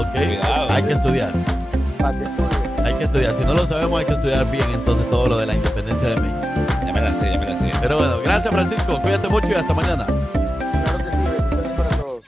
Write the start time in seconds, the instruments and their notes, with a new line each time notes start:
Already playing: supersaw synth C3 G3 A3 F4, soft synth lead F5, downlifter
0.04 closed hi-hat, shaker
0.17 analog synth bass F2, synth pluck A3 C4 F4 G4 A4, clean electric guitar C4, soft synth lead G5, open hi-hat, shaker
0.30 muted clean electric guitar stroke, closed hi-hat, shaker
0.43 muted clean electric guitar stroke, kick, clap, shaker
0.56 clean electric guitar C4, closed hi-hat, shaker
0.69 analog synth bass G2, synth pluck A3 C4 F4 G4 A4, clean electric guitar D4, soft synth lead F5, open hi-hat, shaker
0.82 closed hi-hat, shaker
0.95 analog synth bass F3, soft synth lead F5, muted clean electric guitar stroke, kick, shaker
1.08 analog synth bass F3, clean electric guitar D4, closed hi-hat, shaker
1.21 clean electric guitar C4, open hi-hat, shaker
1.34 analog synth bass F2, closed hi-hat, shaker
1.47 analog synth bass F2, kick, clap, shaker
1.61 closed hi-hat, shaker
1.73 analog synth bass C#2, clean electric guitar C4, open hi-hat, shaker
1.87 closed hi-hat, shaker
1.99 analog synth bass C2, supersaw synth E3 G3 E4, synth pluck G3 C4 E4 G4 C5, clean electric guitar D4, soft synth lead G5, kick, shaker
2.13 closed hi-hat, shaker
2.26 clean electric guitar C4, open hi-hat, shaker
2.38 analog synth bass C2, synth pluck G3 C4 E4 G4 C5, muted clean electric guitar stroke, closed hi-hat, shaker
2.52 analog synth bass G1, muted clean electric guitar stroke, kick, clap, shaker
2.65 clean electric guitar C4, closed hi-hat, shaker
2.78 analog synth bass A1, clean electric guitar D4, soft synth lead E5, open hi-hat, shaker
2.91 synth pluck G3 C4 E4 G4 C5, closed hi-hat, shaker
3.04 muted clean electric guitar stroke, kick, shaker
3.17 analog synth bass A1, clean electric guitar D4, closed hi-hat, shaker
3.30 clean electric guitar C4, soft synth lead D5, open hi-hat, shaker
3.43 analog synth bass G1, soft synth lead E5, closed hi-hat, shaker
3.56 analog synth bass C2, kick, clap, shaker
3.69 closed hi-hat, shaker
3.82 analog synth bass A1, synth pluck A3 C4 E4 A4 C5, supersaw synth A3, clean electric guitar C4, soft synth lead C5, open hi-hat, shaker
3.95 closed hi-hat, shaker
4.08 analog synth bass A1, clean electric guitar D4, soft synth lead E5, kick, shaker
4.21 closed hi-hat, shaker
4.34 analog synth bass A1, synth pluck A3 C4 E4 A4 C5, clean electric guitar C4, open hi-hat, shaker
4.47 muted clean electric guitar stroke, closed hi-hat, shaker
4.60 soft synth lead D5, muted clean electric guitar stroke, kick, clap, shaker
4.73 clean electric guitar C4, closed hi-hat, shaker
4.86 analog synth bass C2, synth pluck A3 C4 E4 A4 D5, clean electric guitar D4, soft synth lead C5, open hi-hat, shaker
4.99 closed hi-hat, shaker
5.12 analog synth bass A2, muted clean electric guitar stroke, kick, shaker
5.25 analog synth bass A2, clean electric guitar D4, closed hi-hat, shaker
5.39 clean electric guitar C4, open hi-hat, shaker
5.52 analog synth bass A1, closed hi-hat, shaker
5.64 analog synth bass A1, kick, clap, shaker
5.78 closed hi-hat, shaker
5.91 analog synth bass D#2, clean electric guitar C4, soft synth lead D5, open hi-hat, shaker
6.04 closed hi-hat, shaker
6.17 analog synth bass D2, supersaw synth F3 D4, synth pluck C4 D4 F4 A4 C5, clean electric guitar D4, soft synth lead F5, kick, shaker
6.30 closed hi-hat, shaker
6.43 clean electric guitar C4, soft synth lead G5, open hi-hat, shaker
6.56 analog synth bass D2, synth pluck C4 D4 F4 A4 D5, muted clean electric guitar stroke, closed hi-hat, shaker
6.69 analog synth bass C2, muted clean electric guitar stroke, kick, clap, shaker
6.82 clean electric guitar C4, closed hi-hat, shaker
6.95 analog synth bass D2, clean electric guitar D4, soft synth lead F5, open hi-hat, shaker
7.08 synth pluck C4 D4 F4 A4 D5, closed hi-hat, shaker
7.21 soft synth lead F5, muted clean electric guitar stroke, kick, shaker
7.34 analog synth bass D2, clean electric guitar D4, closed hi-hat, shaker
7.47 clean electric guitar C4, open hi-hat, shaker
7.60 analog synth bass C2, closed hi-hat, shaker
7.73 analog synth bass D2, kick, clap, shaker
7.86 closed hi-hat, shaker
7.99 analog synth bass F2, supersaw synth G3 A3 F4, synth pluck C4 F4 G4 A4 C5, clean electric guitar C4, soft synth lead C5, open hi-hat, shaker
8.12 closed hi-hat, shaker
8.25 analog synth bass F2, clean electric guitar D4, soft synth lead F5, kick, shaker
8.39 closed hi-hat, shaker
8.51 analog synth bass F2, synth pluck C4 F4 G4 A4 C5, clean electric guitar C4, soft synth lead G5, open hi-hat, shaker
8.65 soft synth lead F5, muted clean electric guitar stroke, closed hi-hat, shaker
8.78 muted clean electric guitar stroke, kick, clap, shaker
8.91 clean electric guitar C4, closed hi-hat, shaker
9.04 analog synth bass G2, synth pluck C4 F4 G4 A4 D5, clean electric guitar D4, open hi-hat, shaker
9.17 closed hi-hat, shaker
9.30 analog synth bass F3, soft synth lead A5, muted clean electric guitar stroke, kick, shaker
9.43 analog synth bass F3, clean electric guitar D4, closed hi-hat, shaker
9.56 clean electric guitar C4, open hi-hat, shaker
9.69 analog synth bass F2, closed hi-hat, shaker
9.82 analog synth bass F2, soft synth lead F5, kick, clap, shaker
9.95 closed hi-hat, shaker
10.08 analog synth bass C#2, clean electric guitar C4, soft synth lead D5, open hi-hat, shaker
10.21 closed hi-hat, shaker
10.34 analog synth bass C2, supersaw synth C3 E3 E4, synth pluck C4 E4 G4 C5 E5, clean electric guitar D4, soft synth lead E5, kick, shaker
10.48 closed hi-hat, shaker
10.61 clean electric guitar C4, soft synth lead G5, open hi-hat, shaker
10.73 analog synth bass D2, synth pluck C4 E4 G4 C5 E5, soft synth lead G5, muted clean electric guitar stroke, closed hi-hat, shaker
10.86 analog synth bass C2, muted clean electric guitar stroke, kick, clap, shaker
10.99 clean electric guitar C4, closed hi-hat, shaker
11.12 analog synth bass D2, clean electric guitar D4, open hi-hat, shaker
11.25 synth pluck C4 E4 G4 C5 E5, soft synth lead E5, closed hi-hat, shaker
11.39 soft synth lead E5, muted clean electric guitar stroke, kick, shaker
11.52 analog synth bass D2, clean electric guitar D4, closed hi-hat, shaker
11.65 clean electric guitar C4, open hi-hat, shaker
11.78 analog synth bass C2, closed hi-hat, shaker
11.91 analog synth bass C2, kick, clap, shaker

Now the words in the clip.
Ok, Cuidado, hay eh. que estudiar. Para que estudien. Hay que estudiar. Si no lo sabemos, hay que estudiar bien entonces todo lo de la independencia de México. Ya me la sé, ya me la sé. Pero bueno, gracias, Francisco. Cuídate mucho y hasta mañana. Claro que sí, bendiciones para todos.